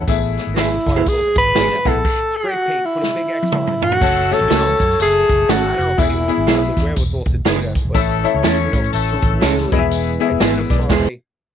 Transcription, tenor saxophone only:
0.59 E4
1.09 G#4
1.38 B4
1.88 A4
2.37 F#4
2.86 E4
3.83 F#4
4.33 A4
5.02 G#4
5.50 F#4
6.00 E4

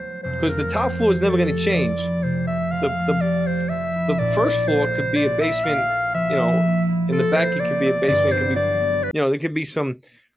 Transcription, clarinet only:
Already playing: C5
0.23 C5
0.49 A#4
0.74 C5
1.25 A4
1.73 D5
2.23 C5
2.47 E5
2.71 F5
3.21 D5
3.47 C5
3.69 E5
4.19 D5
4.68 C5
5.16 D5
5.41 E5
5.64 F5
6.14 E5
7.11 A4
7.36 C5
7.60 D5
8.08 D5
8.32 C5
8.56 D5
9.03 B4

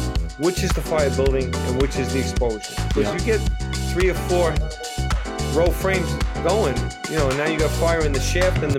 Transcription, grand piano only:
Already playing: A3 C4 D#4 F#4
0.84 G3 B3 D4 F#4
1.26 G3 B3 D4 F#4
1.53 G3 B3 D4 A4
1.95 G3 B3 D4 F#4
3.05 A3 D4 E4 G4
4.15 A3 D4 E4 G4
5.25 A3 C4 E4 G4
5.66 A3 C4 E4 G4
5.93 A3 C4 E4 B4
6.35 A3 C4 E4 G4
7.45 A3 C4 D#4 F#4
8.55 A3 C4 D#4 F#4

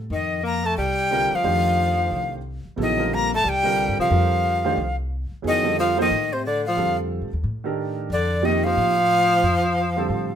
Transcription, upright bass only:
0.10 F2
0.78 C2
1.32 muted upright bass stroke
1.44 F2
2.11 C2
2.65 muted upright bass stroke
2.78 A#1
3.44 C2
3.89 G2
3.99 C3
4.11 F2
4.77 C2
5.31 muted upright bass stroke
5.44 F2
6.11 A2
6.77 F2
7.22 A2
7.33 D#2
7.44 A2
8.10 F2
8.77 A2
9.43 F2
10.10 A2

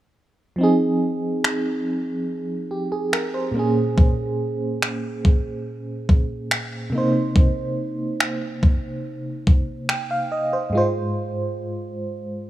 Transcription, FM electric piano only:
0.56 F3 C4
0.61 D#4 G#4
2.71 G4
2.92 G#4
3.13 A#4
3.34 C5
3.51 A#2 A#3
3.57 C#4 G#4
6.90 C3 A#3
6.95 D#4 C5
9.90 G5
10.11 F5
10.32 D#5
10.53 C5
10.70 G#2 G#3
10.75 F4 C5

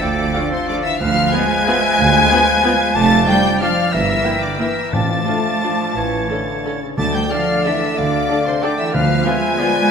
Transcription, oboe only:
Already playing: A4
1.01 B4
2.95 D5
3.62 D5
3.93 A#4
4.60 A#4
4.94 D5
5.97 C#5
6.97 D5
7.31 D5
7.97 D5
8.64 D5
8.94 B4
9.26 B4

